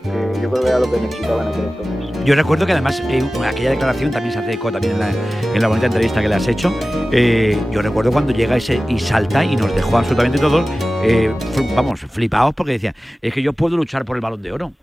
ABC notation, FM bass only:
X:1
M:4/4
L:1/8
Q:"Swing" 1/4=201
K:Bb
V:1 name="FM bass" clef=bass
G,,4 D,,4 | E,,4 B,,,4 | F,,4 D,,2 C,,2 | B,,,4 z4 |
[K:F#] F,,2 G,,2 A,, A,, F,,2 | D,,2 G,,,2 A,,,2 F,,,2 | B,,,2 A,,,2 G,,,2 B,,,2 | C,, C,, D,,2 E,,2 G,,2 |
F,,2 E,,2 D,,2 C,,2 | F,,2 D,,2 A,,,2 C,,2 |]